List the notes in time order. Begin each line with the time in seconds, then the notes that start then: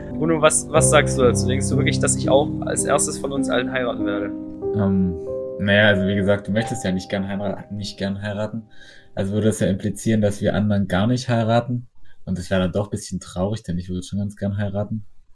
Already playing: G1 F3 B3 D4 G4 B4 D5
0.10 B3
0.74 C2 C5
1.22 G2
1.72 C3
2.24 D#3
2.78 G3
3.37 C4
3.99 D#4
4.62 G4
5.27 C5
5.93 D#5
6.61 G5